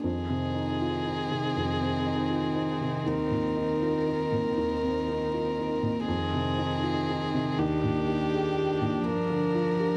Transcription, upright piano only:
0.04 F2
0.29 C3
0.54 D#4
0.81 F4
1.07 D#4
1.31 C3
1.57 F2
1.81 C4
2.07 D#4
2.31 F4
2.56 D#4
2.81 C3
3.06 D#2
3.31 A#2
3.57 D#4
3.82 F4
4.08 D#4
4.32 A#2
4.57 D#2
4.83 C4
5.08 D#4
5.33 F4
5.59 D#4
5.83 A#2
6.08 F2
6.33 C3
6.58 D#4
6.83 F4
7.09 D#4
7.34 C3
7.58 D#2
7.84 A#2
8.08 G4
8.33 G#4
8.58 G4
8.82 A#2
9.06 G2
9.30 D3
9.54 F4
9.80 G4

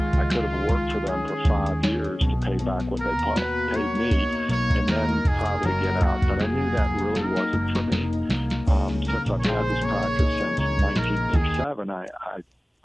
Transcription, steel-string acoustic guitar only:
Already playing: D#3 G#3 D#4
0.69 G#3
1.07 C#4
1.46 G#3
1.83 C#4
2.22 B2
2.59 B2
2.98 A#3
3.36 F#4
3.74 A#3
4.12 D#4
4.50 A#3
4.88 D#4
5.26 A#3
5.64 F#3
6.02 A#3
6.40 G#4
6.78 A#3
7.16 D#4
7.54 A#3
7.92 D#4
8.30 A#3
8.68 C#3
9.06 A#3
9.44 G#4
9.81 A#3
10.20 D#4
10.58 A#3
10.96 D#4
11.33 D#3

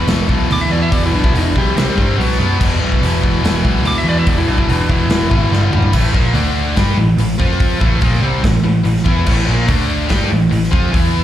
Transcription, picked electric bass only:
0.07 E1
0.29 B1
0.49 D2
0.70 E2
0.92 E1
1.12 B1
1.34 E1
1.56 B1
1.76 C2
1.98 G2
2.18 B1
2.39 F#2
2.61 E1
2.80 B1
3.01 E1
3.24 E1
3.42 E1
3.65 B1
3.82 D2
4.04 E2
4.27 E1
4.47 B1
4.69 E1
4.90 E1
5.09 E1
5.32 G#1
5.51 G1
5.71 G1
5.94 A1
6.15 A#1
6.34 D2
6.77 G2
6.96 A1
7.17 A1
7.39 F2
7.81 A1
8.02 A#1
8.21 C2
8.44 A1
8.62 A1
8.84 A1
9.06 E2
9.27 A1
9.48 A#1
9.69 D2
10.10 G2
10.33 A1
10.52 A1
10.73 F2
10.95 E2

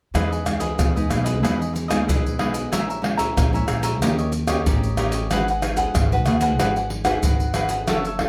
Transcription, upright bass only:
0.15 E2
0.79 E2
1.10 B1
1.43 E2
2.08 B1
2.73 A#1
3.37 A#1
3.68 A#1
4.01 D#2
4.66 A1
5.30 G#1
5.94 G#1
6.26 D#2
6.60 G#1
7.24 G#1
7.89 F#1

